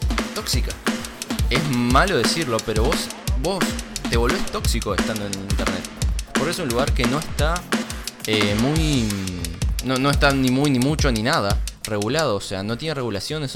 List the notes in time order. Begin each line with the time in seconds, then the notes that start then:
0.02 kick, closed hi-hat
0.10 snare
0.19 snare, closed hi-hat
0.36 closed hi-hat
0.53 kick, closed hi-hat
0.70 closed hi-hat
0.87 snare, closed hi-hat
1.05 closed hi-hat
1.22 closed hi-hat
1.30 snare
1.39 kick, closed hi-hat
1.56 snare, closed hi-hat
1.65 snare
1.73 closed hi-hat
1.90 kick, closed hi-hat
2.08 closed hi-hat
2.25 snare, closed hi-hat
2.42 closed hi-hat
2.59 closed hi-hat
2.76 kick, closed hi-hat
2.85 snare
2.93 snare, closed hi-hat
3.10 closed hi-hat
3.27 kick, closed hi-hat
3.45 closed hi-hat
3.62 snare, closed hi-hat
3.79 closed hi-hat
3.96 closed hi-hat
4.05 snare
4.13 kick, closed hi-hat
4.30 snare, closed hi-hat
4.39 snare
4.47 closed hi-hat
4.65 kick, closed hi-hat
4.82 closed hi-hat
4.99 snare, closed hi-hat
5.16 closed hi-hat
5.33 closed hi-hat
5.50 kick, closed hi-hat
5.59 snare
5.67 snare, closed hi-hat
5.85 closed hi-hat
6.02 kick, closed hi-hat
6.19 closed hi-hat
6.36 snare, closed hi-hat
6.53 closed hi-hat
6.70 closed hi-hat
6.79 snare
6.87 kick, closed hi-hat
7.05 snare, closed hi-hat
7.13 snare
7.22 closed hi-hat
7.39 kick, closed hi-hat
7.56 closed hi-hat
7.73 snare, closed hi-hat
7.82 snare
7.90 closed hi-hat
8.07 closed hi-hat
8.25 closed hi-hat
8.33 snare
8.42 snare, closed hi-hat
8.59 closed hi-hat
8.76 kick, closed hi-hat, crash
8.93 closed hi-hat
9.10 closed hi-hat
9.27 closed hi-hat
9.45 closed hi-hat
9.62 kick, closed hi-hat
9.79 closed hi-hat
9.96 closed hi-hat
10.13 kick, closed hi-hat
10.30 closed hi-hat
10.47 closed hi-hat
10.65 closed hi-hat
10.82 closed hi-hat
10.99 kick, closed hi-hat
11.16 closed hi-hat
11.33 closed hi-hat
11.50 kick, closed hi-hat
11.67 closed hi-hat
11.85 closed hi-hat
12.02 closed hi-hat
12.19 closed hi-hat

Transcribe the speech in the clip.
tóxica. Es malo decirlo, pero vos, vos te volvés tóxico estando en internet. Por eso es un lugar que no está eh, muy... No, no está ni muy ni mucho ni nada regulado, o sea, no tiene regulaciones,